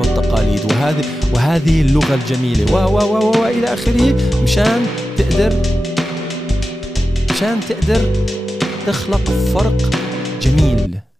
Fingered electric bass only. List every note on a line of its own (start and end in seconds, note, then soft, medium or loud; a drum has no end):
0.04 0.50 E1 loud
1.23 1.34 G1 medium
1.56 muted fingered electric bass stroke soft
1.69 1.98 E1 medium
2.55 2.66 D2 medium
2.68 2.96 G1 loud
3.86 3.98 A1 medium
4.00 4.28 B1 loud
4.33 4.61 B1 medium
5.18 5.30 B1 medium
5.32 5.78 E1 loud
6.50 6.62 G1 medium
6.83 muted fingered electric bass stroke soft
6.96 7.25 E1 loud
7.82 7.93 D2 medium
7.95 8.24 G1 loud
9.14 9.25 A1 medium
9.27 9.56 B1 loud
9.60 9.89 B1 medium
10.46 10.57 B1 medium
10.59 10.87 E1 loud